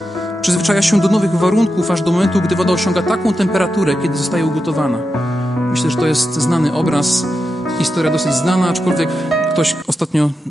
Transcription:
grand piano
Already playing: G#2 E4 B4
0.15 E4
0.56 E3
0.98 E4
1.40 G#4
1.81 E4
2.23 F#2
2.65 A3
3.06 F#4
3.48 A3
3.89 C#3
4.31 A3
4.73 C#4
5.14 B2
5.56 B3
5.98 F#4
6.40 B3
6.82 F#3
7.23 B3
7.65 D#4
8.06 B3 D#5
8.27 E5
8.47 F#3 F#5
8.89 C#3 E3 B3 C#5
9.31 D#5

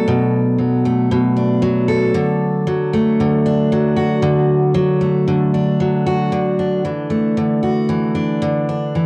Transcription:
steel-string acoustic guitar
Already playing: F#3 A3 D4 A4
0.08 B2
0.58 F#3
0.85 A3
1.11 B2
1.37 D4
1.62 F#3
1.88 A4
2.14 D3
2.67 F#3
2.93 A3
3.20 D3
3.46 D4
3.72 F#3
3.97 F#4
4.22 D3
4.75 F#3
5.01 A3
5.28 D3
5.54 D4
5.80 F#3
6.06 F#4
6.32 D3
6.59 D4
6.85 E3
7.10 A3
7.37 D3
7.63 F#4
7.89 E3
8.15 D4
8.42 D3
8.69 D4
8.95 E3

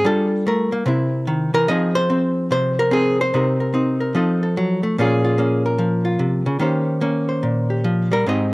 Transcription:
hollow-body jazz guitar
0.05 G3 D4 F4 A4
0.47 A3 A#4
0.72 A#3
0.86 C3 C4 E4
1.27 D#3
1.54 E3 A#4
1.68 F3 C4 D#4 G#4 D#5
1.95 C5
2.10 C4
2.51 C3 C5
2.79 A#4
2.91 C4 G#4
3.21 C5
3.34 C3 C4 D#4 A#4
3.60 A#4
3.74 C4 D#4
4.00 A#4
4.14 F3 C4 D#4 A4
4.43 A4
4.57 F#3
4.83 A3
4.98 A#2 A#3 C#4 F4 G#4
5.24 F4
5.38 A#3 C#4
5.66 A#4
5.79 F3
6.05 F4
6.19 C3
6.46 C#3
6.59 D#3 A#3 C#4 G4 C5
7.01 A#3 C#4
7.29 C5
7.43 A#2
7.70 G4
7.84 F3
8.12 G3 A#4
8.26 G#2 C4 D#4 G4 D#5

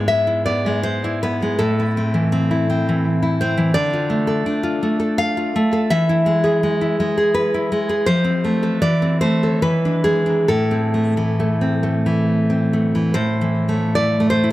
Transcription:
nylon-string guitar
Already playing: G#2 G#3
0.08 B3 E5
0.27 E4
0.46 B3 D5
0.66 G#3
0.83 C5
1.04 E4
1.23 B3 B4
1.42 G#3
1.59 A2 A4
1.80 E4
1.97 C4
2.14 E3
2.32 C4
2.51 E4
2.70 C4
2.89 E3
3.23 E4
3.41 C4 C5
3.58 E3
3.74 D3 D5
3.93 F4
4.10 A3
4.27 A4
4.46 D4
4.63 F4
4.83 A3
5.00 A4
5.18 F5
5.37 F4
5.56 A3
5.73 A4
5.90 E3 E5
6.09 E4
6.26 G#3
6.44 G#4
6.63 G#3
6.81 E4
7.00 G#3
7.18 G#4
7.34 B4
7.54 E4
7.72 G#3
7.89 G#4
8.06 F3 C5
8.24 C4
8.44 A3
8.63 A4
8.82 E3 D5
9.02 C4
9.21 A3 C5
9.43 A4
9.62 E3 B4
9.85 D4
10.04 G#3 G#4
10.26 D4
10.48 A2 A4
10.71 C4
10.94 A3
11.17 E3
11.40 A3
11.61 C4
11.83 A3
12.06 E3
12.50 C4
12.73 A3
12.95 E3
13.14 A2 C5
13.41 E3
13.69 A3
13.95 E4 D5
14.20 A3
14.30 C5
14.44 E4

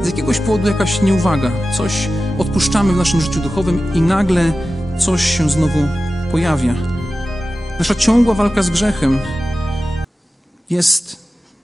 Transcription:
pipe organ
0.06 G#1 G#2
0.21 D#3
0.35 C4
0.49 D#4
0.63 D#5
0.78 G#5
0.92 C5
1.07 D#5
1.21 C5
1.35 D#5
1.49 C5
1.63 G#5
1.78 D#4
1.91 C4
2.05 D#3
2.19 C4
2.33 C#1 C#2
2.47 G#2
2.62 C#4
2.76 F4
2.90 C#5
3.05 G#5
3.19 C#5
3.34 F5
3.48 D1 D2
3.63 D3
3.77 F4
3.91 G4
4.06 C1 C2
4.21 G2
4.35 E4
4.49 G4
4.64 F1 F2
4.78 C3
4.94 F4
5.08 G#4
5.22 C5
5.37 F5
5.52 C5
5.66 G#5
5.80 F5
5.95 G#5
6.10 F5
6.24 C5
6.38 G#4
6.53 F4
6.68 C3
6.83 F4
6.97 C1 C2 C6
7.11 G5
7.26 D#5
7.40 G5
7.55 C6
7.68 G5
7.83 C6
7.97 D#5
8.11 G2 C6
8.24 G5
8.39 D#5
8.54 G5
8.67 C6
8.81 G5
8.96 C6
9.10 D#5
9.24 D#1 D#2 A#5
9.39 G5
9.53 D#5
9.67 G5
9.82 A#5
9.96 G5

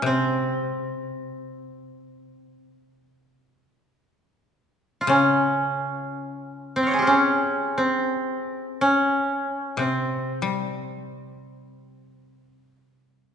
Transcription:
koto
Already playing: G#3 C#4
0.02 C3
0.06 C4
5.01 F4
5.07 C#3 C#4
6.76 C4 G5
6.83 C#5 F5
6.91 G#4 C5
6.99 F4 G4
7.07 C#4
7.78 C4
8.81 C#4
9.77 C3 C4
10.42 G3

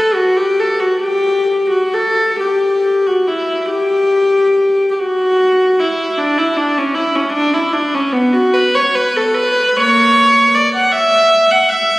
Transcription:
viola
Already playing: A4
0.14 F#4
0.37 G4
0.60 A4
0.80 F#4
1.00 G4
1.70 F#4
1.94 A4
2.40 G4
3.07 F#4
3.28 E4
3.69 G4
4.91 G4
4.98 F#4
5.79 E4
6.18 D4
6.39 E4
6.57 D4
6.78 C#4
6.95 E4
7.15 C#4
7.33 D4
7.54 E4
7.73 D4
7.94 C#4
8.13 B3
8.33 F#4
8.54 B4
8.75 C#5
8.95 B4
9.16 A4
9.35 B4
9.76 A#3 C#5
10.55 D5
10.75 F#5
10.92 E5
11.51 F#5
11.69 E5

